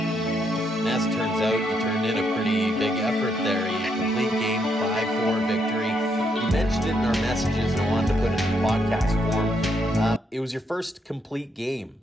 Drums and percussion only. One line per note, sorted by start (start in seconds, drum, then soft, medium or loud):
6.51 kick loud
6.51 closed hi-hat medium
6.82 closed hi-hat medium
7.14 snare loud
7.14 closed hi-hat medium
7.14 tambourine medium
7.45 closed hi-hat medium
7.77 closed hi-hat medium
8.07 kick medium
8.07 closed hi-hat soft
8.38 snare loud
8.38 closed hi-hat medium
8.38 tambourine medium
8.69 closed hi-hat medium
9.01 kick loud
9.01 closed hi-hat medium
9.32 closed hi-hat medium
9.63 snare loud
9.63 closed hi-hat medium
9.63 tambourine medium
9.95 closed hi-hat medium